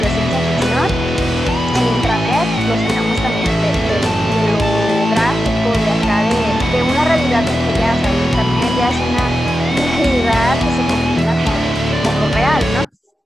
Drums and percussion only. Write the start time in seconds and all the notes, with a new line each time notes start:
0.03 kick, crash
0.33 crash
0.62 snare, crash
0.89 kick, crash
1.18 kick, crash
1.46 kick, crash
1.75 snare, crash
2.03 kick, crash
2.33 crash
2.61 crash
2.89 snare, crash
3.18 kick, crash
3.46 kick, crash
3.74 kick, crash
4.02 snare, crash
4.32 crash
4.60 kick, crash
4.89 crash
5.16 snare, crash
5.45 kick, crash
5.74 kick, crash
6.03 kick, crash
6.31 snare, crash
6.60 kick, crash
6.89 crash
7.18 crash
7.47 snare, crash
7.75 kick, crash
8.04 kick, crash
8.33 kick, crash
8.62 snare, crash
8.91 crash
9.18 kick, crash
9.48 crash
9.77 snare, crash
10.04 kick, crash
10.33 kick, crash
10.61 kick, crash
10.89 snare, crash
11.18 crash
11.46 kick, crash
11.75 crash
12.04 snare, crash
12.33 kick, crash
12.61 kick, crash